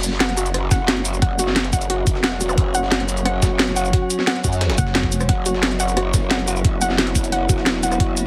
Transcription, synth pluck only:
0, 0, Header, 1, 2, 480
1, 0, Start_track
1, 0, Tempo, 338983
1, 1729, Time_signature, 4, 2, 24, 8
1, 11709, End_track
2, 0, Start_track
2, 0, Title_t, "Synth pluck"
2, 0, Program_c, 0, 84
2, 287, Note_on_c, 0, 78, 102
2, 366, Note_off_c, 0, 78, 0
2, 528, Note_on_c, 0, 66, 78
2, 606, Note_off_c, 0, 66, 0
2, 1007, Note_on_c, 0, 78, 101
2, 1086, Note_off_c, 0, 78, 0
2, 1248, Note_on_c, 0, 66, 77
2, 1326, Note_off_c, 0, 66, 0
2, 1727, Note_on_c, 0, 78, 101
2, 1806, Note_off_c, 0, 78, 0
2, 1968, Note_on_c, 0, 66, 78
2, 2046, Note_off_c, 0, 66, 0
2, 2448, Note_on_c, 0, 78, 107
2, 2526, Note_off_c, 0, 78, 0
2, 2688, Note_on_c, 0, 66, 81
2, 2766, Note_off_c, 0, 66, 0
2, 3168, Note_on_c, 0, 78, 100
2, 3246, Note_off_c, 0, 78, 0
2, 3408, Note_on_c, 0, 66, 75
2, 3486, Note_off_c, 0, 66, 0
2, 3887, Note_on_c, 0, 78, 106
2, 3966, Note_off_c, 0, 78, 0
2, 4128, Note_on_c, 0, 66, 76
2, 4206, Note_off_c, 0, 66, 0
2, 4608, Note_on_c, 0, 78, 101
2, 4686, Note_off_c, 0, 78, 0
2, 4847, Note_on_c, 0, 66, 78
2, 4926, Note_off_c, 0, 66, 0
2, 5327, Note_on_c, 0, 78, 101
2, 5406, Note_off_c, 0, 78, 0
2, 5568, Note_on_c, 0, 66, 84
2, 5646, Note_off_c, 0, 66, 0
2, 6048, Note_on_c, 0, 78, 102
2, 6126, Note_off_c, 0, 78, 0
2, 6288, Note_on_c, 0, 66, 76
2, 6366, Note_off_c, 0, 66, 0
2, 6768, Note_on_c, 0, 78, 105
2, 6846, Note_off_c, 0, 78, 0
2, 7009, Note_on_c, 0, 66, 76
2, 7087, Note_off_c, 0, 66, 0
2, 7489, Note_on_c, 0, 78, 101
2, 7567, Note_off_c, 0, 78, 0
2, 7730, Note_on_c, 0, 66, 78
2, 7807, Note_off_c, 0, 66, 0
2, 8210, Note_on_c, 0, 78, 106
2, 8287, Note_off_c, 0, 78, 0
2, 8451, Note_on_c, 0, 66, 82
2, 8528, Note_off_c, 0, 66, 0
2, 8930, Note_on_c, 0, 78, 101
2, 9007, Note_off_c, 0, 78, 0
2, 9169, Note_on_c, 0, 66, 77
2, 9247, Note_off_c, 0, 66, 0
2, 9649, Note_on_c, 0, 78, 104
2, 9726, Note_off_c, 0, 78, 0
2, 9889, Note_on_c, 0, 66, 79
2, 9967, Note_off_c, 0, 66, 0
2, 10369, Note_on_c, 0, 78, 102
2, 10447, Note_off_c, 0, 78, 0
2, 10608, Note_on_c, 0, 66, 78
2, 10686, Note_off_c, 0, 66, 0
2, 11089, Note_on_c, 0, 78, 98
2, 11167, Note_off_c, 0, 78, 0
2, 11328, Note_on_c, 0, 66, 83
2, 11406, Note_off_c, 0, 66, 0
2, 11709, End_track
0, 0, End_of_file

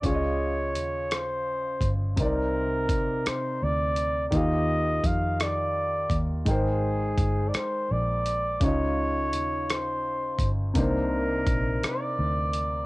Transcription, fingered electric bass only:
0, 0, Header, 1, 3, 480
1, 0, Start_track
1, 0, Tempo, 714286
1, 25, Time_signature, 6, 3, 24, 8
1, 8635, End_track
2, 0, Start_track
2, 0, Title_t, "Fingered electric bass"
2, 0, Program_c, 0, 33
2, 27, Note_on_c, 0, 37, 95
2, 512, Note_off_c, 0, 37, 0
2, 512, Note_on_c, 0, 39, 73
2, 1201, Note_off_c, 0, 39, 0
2, 1220, Note_on_c, 0, 31, 73
2, 1438, Note_off_c, 0, 31, 0
2, 1464, Note_on_c, 0, 36, 93
2, 1947, Note_off_c, 0, 36, 0
2, 1947, Note_on_c, 0, 34, 83
2, 2162, Note_off_c, 0, 34, 0
2, 2436, Note_on_c, 0, 38, 80
2, 2884, Note_off_c, 0, 38, 0
2, 2908, Note_on_c, 0, 39, 96
2, 3359, Note_off_c, 0, 39, 0
2, 3388, Note_on_c, 0, 41, 66
2, 4079, Note_off_c, 0, 41, 0
2, 4104, Note_on_c, 0, 39, 71
2, 4320, Note_off_c, 0, 39, 0
2, 4349, Note_on_c, 0, 32, 96
2, 4800, Note_off_c, 0, 32, 0
2, 4831, Note_on_c, 0, 31, 72
2, 5044, Note_off_c, 0, 31, 0
2, 5316, Note_on_c, 0, 34, 79
2, 5763, Note_off_c, 0, 34, 0
2, 5791, Note_on_c, 0, 37, 88
2, 6280, Note_off_c, 0, 37, 0
2, 6280, Note_on_c, 0, 39, 84
2, 6965, Note_off_c, 0, 39, 0
2, 6984, Note_on_c, 0, 31, 72
2, 7200, Note_off_c, 0, 31, 0
2, 7232, Note_on_c, 0, 36, 94
2, 7681, Note_off_c, 0, 36, 0
2, 7712, Note_on_c, 0, 34, 80
2, 7925, Note_off_c, 0, 34, 0
2, 8191, Note_on_c, 0, 38, 87
2, 8635, Note_off_c, 0, 38, 0
2, 8635, End_track
3, 0, Start_track
3, 0, Title_t, "Muted fingered electric bass strokes"
3, 2195, Note_on_c, 9, 29, 44
3, 2262, Note_off_c, 9, 29, 0
3, 5075, Note_on_c, 9, 29, 42
3, 5142, Note_off_c, 9, 29, 0
3, 7956, Note_on_c, 9, 29, 43
3, 8023, Note_off_c, 9, 29, 0
3, 8635, End_track
0, 0, End_of_file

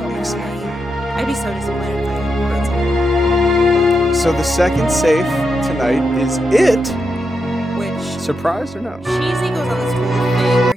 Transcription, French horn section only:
0, 0, Header, 1, 2, 480
1, 0, Start_track
1, 0, Tempo, 1005025
1, 314, Time_signature, 4, 2, 24, 8
1, 795, Tempo, 1060071
1, 1275, Tempo, 1023891
1, 2715, Tempo, 1083032
1, 4155, Tempo, 1058201
1, 4914, End_track
2, 0, Start_track
2, 0, Title_t, "French horn section"
2, 0, Program_c, 0, 60
2, 0, Note_on_c, 0, 58, 91
2, 71, Note_off_c, 0, 58, 0
2, 72, Note_on_c, 0, 56, 77
2, 313, Note_off_c, 0, 56, 0
2, 781, Note_on_c, 0, 56, 93
2, 1251, Note_off_c, 0, 56, 0
2, 1266, Note_on_c, 0, 65, 110
2, 1986, Note_off_c, 0, 65, 0
2, 1992, Note_on_c, 0, 61, 90
2, 2230, Note_on_c, 0, 63, 96
2, 2232, Note_off_c, 0, 61, 0
2, 2468, Note_on_c, 0, 61, 90
2, 2473, Note_off_c, 0, 63, 0
2, 2708, Note_off_c, 0, 61, 0
2, 2710, Note_on_c, 0, 60, 82
2, 3183, Note_off_c, 0, 60, 0
2, 3185, Note_on_c, 0, 58, 72
2, 3915, Note_off_c, 0, 58, 0
2, 4637, Note_on_c, 0, 59, 90
2, 4914, Note_off_c, 0, 59, 0
2, 4914, End_track
0, 0, End_of_file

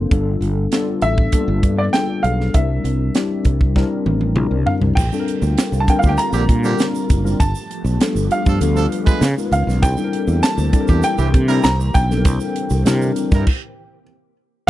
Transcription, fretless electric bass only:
0, 0, Header, 1, 2, 480
1, 0, Start_track
1, 0, Tempo, 607287
1, 89, Time_signature, 4, 2, 24, 8
1, 11614, End_track
2, 0, Start_track
2, 0, Title_t, "Fretless electric bass"
2, 0, Program_c, 0, 35
2, 90, Note_on_c, 0, 31, 95
2, 284, Note_off_c, 0, 31, 0
2, 322, Note_on_c, 0, 31, 86
2, 519, Note_off_c, 0, 31, 0
2, 808, Note_on_c, 0, 33, 83
2, 1003, Note_off_c, 0, 33, 0
2, 1168, Note_on_c, 0, 31, 91
2, 1266, Note_off_c, 0, 31, 0
2, 1288, Note_on_c, 0, 43, 79
2, 1483, Note_off_c, 0, 43, 0
2, 1770, Note_on_c, 0, 35, 82
2, 1964, Note_off_c, 0, 35, 0
2, 2009, Note_on_c, 0, 36, 85
2, 2203, Note_off_c, 0, 36, 0
2, 2247, Note_on_c, 0, 36, 80
2, 2442, Note_off_c, 0, 36, 0
2, 2729, Note_on_c, 0, 36, 81
2, 3021, Note_off_c, 0, 36, 0
2, 3208, Note_on_c, 0, 33, 76
2, 3446, Note_off_c, 0, 33, 0
2, 3446, Note_on_c, 0, 34, 75
2, 3545, Note_off_c, 0, 34, 0
2, 3564, Note_on_c, 0, 36, 80
2, 3664, Note_off_c, 0, 36, 0
2, 3804, Note_on_c, 0, 36, 67
2, 3904, Note_off_c, 0, 36, 0
2, 3927, Note_on_c, 0, 34, 96
2, 4026, Note_off_c, 0, 34, 0
2, 4284, Note_on_c, 0, 38, 90
2, 4384, Note_off_c, 0, 38, 0
2, 4522, Note_on_c, 0, 36, 82
2, 4623, Note_off_c, 0, 36, 0
2, 4771, Note_on_c, 0, 38, 90
2, 4868, Note_off_c, 0, 38, 0
2, 5000, Note_on_c, 0, 34, 87
2, 5102, Note_off_c, 0, 34, 0
2, 5127, Note_on_c, 0, 46, 83
2, 5323, Note_off_c, 0, 46, 0
2, 5611, Note_on_c, 0, 30, 82
2, 5805, Note_off_c, 0, 30, 0
2, 5847, Note_on_c, 0, 31, 92
2, 5946, Note_off_c, 0, 31, 0
2, 6200, Note_on_c, 0, 35, 91
2, 6302, Note_off_c, 0, 35, 0
2, 6443, Note_on_c, 0, 31, 79
2, 6543, Note_off_c, 0, 31, 0
2, 6690, Note_on_c, 0, 43, 85
2, 6787, Note_off_c, 0, 43, 0
2, 6804, Note_on_c, 0, 38, 87
2, 7000, Note_off_c, 0, 38, 0
2, 7280, Note_on_c, 0, 49, 98
2, 7381, Note_off_c, 0, 49, 0
2, 7521, Note_on_c, 0, 37, 83
2, 7621, Note_off_c, 0, 37, 0
2, 7644, Note_on_c, 0, 35, 83
2, 7766, Note_off_c, 0, 35, 0
2, 7766, Note_on_c, 0, 36, 97
2, 7864, Note_off_c, 0, 36, 0
2, 8121, Note_on_c, 0, 40, 86
2, 8221, Note_off_c, 0, 40, 0
2, 8360, Note_on_c, 0, 38, 79
2, 8461, Note_off_c, 0, 38, 0
2, 8606, Note_on_c, 0, 40, 86
2, 8704, Note_off_c, 0, 40, 0
2, 8841, Note_on_c, 0, 36, 96
2, 8941, Note_off_c, 0, 36, 0
2, 8963, Note_on_c, 0, 48, 91
2, 9159, Note_off_c, 0, 48, 0
2, 9204, Note_on_c, 0, 36, 99
2, 9400, Note_off_c, 0, 36, 0
2, 9444, Note_on_c, 0, 35, 89
2, 9683, Note_off_c, 0, 35, 0
2, 9683, Note_on_c, 0, 36, 98
2, 9782, Note_off_c, 0, 36, 0
2, 10043, Note_on_c, 0, 36, 85
2, 10142, Note_off_c, 0, 36, 0
2, 10161, Note_on_c, 0, 48, 90
2, 10357, Note_off_c, 0, 48, 0
2, 10527, Note_on_c, 0, 43, 86
2, 10624, Note_off_c, 0, 43, 0
2, 11614, End_track
0, 0, End_of_file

